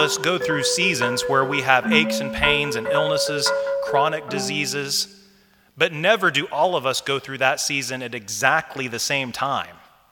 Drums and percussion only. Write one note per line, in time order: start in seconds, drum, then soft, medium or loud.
0.40 calabash thump medium
0.50 calabash click soft
0.81 calabash click soft
0.92 calabash thump medium
1.01 calabash click medium
1.12 calabash click soft
1.42 calabash thump medium
1.42 calabash click soft
1.52 calabash click soft
1.83 calabash thump medium
1.83 calabash click soft
1.92 calabash click medium
2.24 calabash click soft
2.34 calabash thump soft
2.43 calabash click medium
2.64 calabash click soft
2.75 calabash click soft
2.85 calabash thump medium
2.85 calabash click soft
2.95 calabash click medium
3.16 calabash click soft
3.36 calabash thump medium
3.46 calabash click medium
3.67 calabash click soft
3.87 calabash thump medium
3.87 calabash click soft
3.97 calabash click soft
4.28 calabash thump medium